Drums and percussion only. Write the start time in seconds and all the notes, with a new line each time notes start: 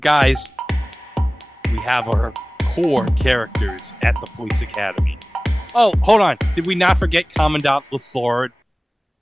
0.22 kick
0.35 low woodblock
0.46 closed hi-hat
0.59 cowbell
0.69 finger snap, kick
0.93 closed hi-hat
1.17 kick, cowbell, low woodblock
1.41 closed hi-hat
1.65 finger snap, kick
1.78 cowbell
1.88 closed hi-hat
2.02 low woodblock
2.12 kick
2.36 closed hi-hat, cowbell
2.60 finger snap, kick
2.84 closed hi-hat, low woodblock
2.97 mid tom, cowbell
3.07 kick
3.21 kick
3.31 closed hi-hat
3.55 finger snap, kick, cowbell
3.68 low woodblock
3.79 closed hi-hat
4.03 kick
4.16 cowbell
4.26 closed hi-hat
4.50 finger snap, kick, low woodblock
4.74 closed hi-hat, cowbell
4.98 kick
5.22 closed hi-hat
5.35 cowbell, low woodblock
5.46 finger snap, kick
5.69 closed hi-hat
5.93 kick
6.17 closed hi-hat
6.41 finger snap, kick
6.65 closed hi-hat
6.88 kick
7.02 kick
7.12 closed hi-hat
7.36 finger snap, kick
7.60 closed hi-hat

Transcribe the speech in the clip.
guys, we have our core characters at the police academy. Oh, hold on. Did we not forget Commandant Lassard?